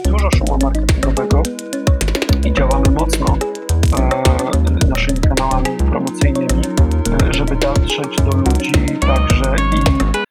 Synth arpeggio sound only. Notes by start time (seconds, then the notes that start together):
0.05 C#4
0.33 B3
0.61 C#4
0.75 D#4
1.03 C#4
1.17 G#4
1.45 B3
1.73 C#4
1.87 C#5
2.15 C#4
2.29 C#4
2.57 B3
2.85 C#4
2.99 D#4
3.27 C#4
3.41 G#4
3.69 B3
3.97 C#4
4.11 C#5
4.39 C#4
4.53 C#4
4.81 A#3
5.09 C#4
5.23 D#4
5.51 C#4
5.65 G#4
5.93 A#3
6.21 C#4
6.36 C#5
6.63 C#4
6.77 C#4
7.06 A#3
7.34 C#4
7.48 D#4
7.76 C#4
7.90 G#4
8.18 C#4
8.46 F#4
8.60 C#4
8.88 D#4
9.02 C#4
9.30 B3
9.58 C#4
9.72 D#4
10.00 C#4
10.14 G#4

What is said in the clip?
dużo szumu marketingowego i działamy mocno e, naszymi kanałami promocyjnymi, e, żeby dotrzeć do ludzi także i